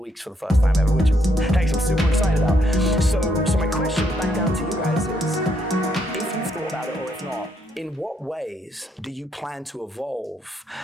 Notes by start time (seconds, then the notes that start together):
0.50 G#2 G#3 B3 D#4 B4, kick, riser, shaker
0.63 D#3 B4, shaker
0.75 G#1 D#3, closed hi-hat
0.87 D#3 B3, shaker
1.00 B3 D#4, kick, shaker
1.12 D#3 G#4, shaker
1.24 G#1 D#3 F#3, closed hi-hat
1.37 B3 D#4, closed hi-hat, shaker
1.49 D#3 G#3, kick, shaker
1.62 D#3 B3, shaker
1.74 G#1 G#3 B3, closed hi-hat
1.87 D#3, shaker
1.99 D#3 G#3, kick, clap, shaker
2.11 G#3 B4, shaker
2.23 G#1 D#3, closed hi-hat
2.36 D#3 B3, shaker
2.48 D#4, kick, shaker
2.61 G#3 G#4, shaker
2.73 G#1 F#3 G#3, closed hi-hat
2.86 G#3 D#4, shaker
2.98 G#3 D#4, kick, shaker
3.10 G#3 B3, shaker
3.23 F#1 G#3, closed hi-hat
3.35 D#3 D#4, shaker
3.47 G#3, kick, shaker
3.60 G#3 B4, shaker
3.72 G#1 D#3 D#4, closed hi-hat
3.85 G#3 B3, shaker
3.97 G#3 D#4, kick, clap, shaker
4.10 B3 G#4, shaker
4.22 G#1 F#3 G#3, closed hi-hat
4.34 G#3 D#4, shaker
4.47 G#3 F#4 A#4 F#5, kick, shaker
4.59 A#3, shaker
4.71 D#1 G#3 A#3, closed hi-hat
4.84 D#3 A#3, shaker
4.96 G#3 F#4, kick, shaker
5.09 A#3 A#4, shaker
5.21 D#1 D#3 A#3, closed hi-hat
5.34 A#3 F#4, closed hi-hat, shaker
5.46 A#3 D#4, kick, shaker
5.58 A#3 G#4, shaker
5.71 D#1 F#3 F#4, closed hi-hat
5.83 A#3 D#4, shaker
5.95 G#3 A#3, kick, clap, shaker
6.08 A#3 D#4, shaker
6.20 D#1 G#3 A#3, closed hi-hat
6.33 D#3 A#3, shaker
6.45 G#3 D#4 G#4, kick, shaker
6.58 D#3 A#4, shaker
6.70 D#1 D#3, closed hi-hat
6.82 D#3 A#3, shaker
6.95 D#4, kick, shaker
7.07 D#3 G#4, closed hi-hat, shaker
7.19 C#2 D#3 F#3, closed hi-hat
7.32 D#4, shaker
7.44 D#3 G#3, kick, shaker
7.57 D#3 A#3, shaker
7.69 D#1 G#3 C#4, closed hi-hat
7.82 D#3, shaker
7.94 D#3 G#3, kick, clap, shaker
8.06 A#3 A#4, shaker
8.19 D#1 D#3, closed hi-hat
8.31 D#3 A#3, shaker